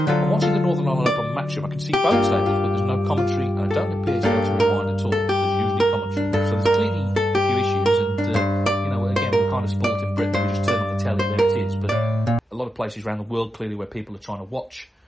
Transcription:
0.00 1.06 C5 medium
0.07 2.10 D3 medium
0.07 2.10 F#3 soft
0.07 0.41 F4 soft
0.07 0.42 A4 soft
0.42 2.12 F4 soft
0.42 2.14 A4 soft
1.06 1.93 D5 medium
1.93 4.24 G4 medium
2.11 4.22 G2 medium
2.11 4.22 A#3 soft
2.11 2.45 F4 soft
2.46 3.16 F4 soft
3.18 4.06 F4 soft
3.71 4.22 A4 soft
4.07 4.22 F4 soft
4.23 6.33 G2 medium
4.23 6.36 A#3 soft
4.23 6.16 D4 soft
4.23 4.59 G4 soft
4.23 4.60 A4 medium
4.60 5.12 A#4 medium
5.12 5.29 A4 medium
5.29 5.80 G4 medium
5.80 6.64 A#4 medium
6.17 8.18 D4 soft
6.33 8.34 G2 medium
6.33 6.67 A4 medium
6.65 7.17 A#4 loud
7.16 7.33 A4 medium
7.35 7.84 G4 medium
7.86 8.35 A#4 medium
8.18 8.39 D4 soft
8.34 10.32 G2 medium
8.34 8.66 C5 medium
8.66 9.16 D5 loud
9.16 9.32 C5 medium
9.33 9.83 A#4 medium
9.84 10.34 D5 medium
10.18 10.37 D4 soft
10.33 11.90 G2 medium
10.33 10.67 C5 medium
10.68 11.19 D5 loud
11.19 11.37 C5 medium
11.39 11.89 A#4 medium
11.89 12.26 A2 soft
11.89 12.39 D5 medium
12.27 12.39 A#2 medium

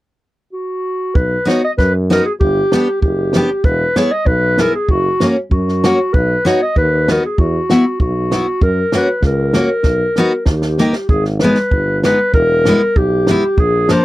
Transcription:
0.53 1.17 F#4 medium
1.15 1.36 B1 medium
1.15 1.50 B4 medium
1.15 kick medium
1.45 1.61 B3 medium
1.45 1.61 D#4 medium
1.45 1.61 F#4 medium
1.45 1.64 C#5 medium
1.45 snare medium
1.65 1.71 D#5 medium
1.78 2.19 F#2 medium
1.78 1.93 B4 medium
1.78 kick medium
1.78 snare soft
2.10 2.24 B3 medium
2.10 2.24 D#4 medium
2.10 2.25 F#4 medium
2.10 2.25 A#4 medium
2.10 snare medium
2.26 2.33 G#4 medium
2.40 2.61 G1 medium
2.40 2.99 G4 loud
2.40 kick medium
2.72 2.87 B3 medium
2.72 2.87 D4 medium
2.72 2.87 G4 medium
2.72 snare medium
3.02 3.43 F#1 medium
3.02 3.66 G4 medium
3.02 kick medium
3.33 3.49 B3 medium
3.33 3.49 D4 medium
3.33 3.49 G4 medium
3.33 snare medium
3.64 3.86 E1 medium
3.64 3.99 B4 medium
3.64 kick medium
3.96 4.10 B3 medium
3.96 4.11 E4 medium
3.96 4.11 G#4 medium
3.96 4.13 C#5 medium
3.96 snare medium
4.12 4.28 D#5 medium
4.26 4.67 B1 medium
4.26 4.62 B4 medium
4.26 kick medium
4.58 4.72 B3 medium
4.58 4.73 E4 medium
4.58 4.73 G#4 soft
4.58 4.74 A#4 loud
4.58 snare medium
4.75 4.92 G#4 medium
4.88 5.09 F#1 medium
4.88 5.26 F#4 loud
4.88 kick medium
5.20 5.35 A#3 medium
5.20 5.36 C#4 medium
5.20 5.36 F#4 medium
5.20 snare medium
5.51 5.92 F#2 medium
5.51 6.15 F#4 medium
5.51 kick medium
5.68 snare soft
5.84 5.98 A#3 medium
5.84 5.98 C#4 medium
5.84 5.98 F#4 medium
5.84 snare medium
6.14 6.35 B1 medium
6.14 6.48 B4 medium
6.14 kick medium
6.45 6.59 B3 medium
6.45 6.60 D#4 medium
6.45 6.60 F#4 medium
6.45 6.62 C#5 medium
6.45 snare medium
6.62 6.76 D#5 medium
6.76 7.17 D#2 medium
6.76 7.07 B4 medium
6.76 kick medium
7.08 7.22 B3 medium
7.08 7.22 D#4 soft
7.08 7.23 F#4 medium
7.08 7.24 A#4 medium
7.08 snare medium
7.26 7.41 G#4 medium
7.38 7.59 E2 medium
7.38 8.01 F#4 medium
7.38 kick medium
7.70 7.84 B3 medium
7.70 7.84 E4 medium
7.70 7.84 F#4 medium
7.70 snare medium
8.00 8.40 B1 medium
8.00 8.64 F#4 medium
8.00 kick medium
8.31 8.45 B3 soft
8.31 8.46 E4 soft
8.31 8.46 F#4 medium
8.31 snare medium
8.61 8.82 F#2 medium
8.61 8.94 A#4 loud
8.61 kick medium
8.92 9.07 A#3 medium
8.92 9.07 C#4 medium
8.92 9.08 F#4 medium
8.92 snare medium
8.97 9.23 B4 medium
9.22 9.63 C#2 medium
9.22 10.45 A#4 medium
9.22 kick medium
9.22 snare soft
9.53 9.68 A#3 medium
9.53 9.69 C#4 soft
9.53 9.69 F#4 medium
9.53 snare medium
9.83 10.05 B1 medium
9.83 kick medium
9.83 snare soft
10.16 10.31 B3 medium
10.16 10.31 D#4 medium
10.16 10.32 F#4 medium
10.16 snare soft
10.46 10.88 D#2 medium
10.46 11.06 G4 medium
10.46 kick medium
10.46 snare medium
10.62 snare soft
10.78 10.93 A#3 medium
10.78 10.94 D#4 medium
10.78 10.94 G4 medium
10.78 snare soft
10.93 snare soft
11.09 11.50 G#1 medium
11.09 11.24 G#4 medium
11.09 kick medium
11.25 snare soft
11.40 11.57 G#3 medium
11.40 12.00 B4 medium
11.40 snare medium
11.44 11.57 B3 medium
11.44 11.57 D#4 medium
11.55 snare soft
11.71 12.13 G1 medium
11.71 kick medium
12.03 12.18 G#3 medium
12.03 12.18 B3 medium
12.03 12.18 D#4 medium
12.03 12.33 B4 medium
12.03 snare medium
12.33 12.74 E1 medium
12.33 12.99 A#4 loud
12.33 kick medium
12.65 12.80 G#3 medium
12.65 12.81 B3 medium
12.65 12.81 E4 medium
12.65 snare medium
12.96 13.36 B1 medium
12.96 13.61 G4 medium
12.96 kick medium
13.27 13.42 G#3 medium
13.27 13.43 B3 soft
13.27 13.43 E4 medium
13.27 snare medium
13.57 13.98 A#1 medium
13.57 13.93 G#4 medium
13.57 kick medium
13.89 14.03 F3 medium
13.89 14.04 A#3 medium
13.89 14.04 D4 medium
13.89 14.04 C5 loud
13.89 snare medium

